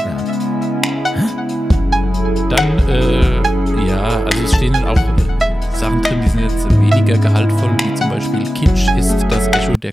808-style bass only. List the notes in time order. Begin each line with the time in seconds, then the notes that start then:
1.70 F#1
2.79 F#1
3.22 F#1
4.53 F#1
4.96 A1
5.18 E1
6.27 E1
6.70 G#2
8.66 F#1